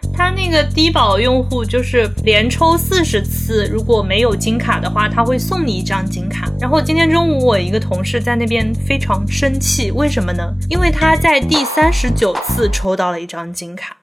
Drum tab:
SH |xx-xxx-xxx-xxx-x|xx-xxx-xxx-xxx-x|xx-xxx-xxx-xxx-x|xx-xxx-xxx-xxx-x|
CL |----------------|----------------|----------------|----------------|
CP |----------------|----------------|----------------|----------------|
BD |----------------|----------------|----------------|----------------|

SH |xx-xxx-xxx-xxx-x|xx-xxx-xxx-xxx-x|
CL |----------------|--x-------------|
CP |----------------|------x-----x---|
BD |----------------|o-------o-----o-|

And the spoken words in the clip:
他那个低保用户就是连抽四十次，如果没有金卡的话，他会送你一张金卡。然后今天中午我一个同事在那边非常生气，为什么呢？因为他在第三十九次抽到了一张金卡。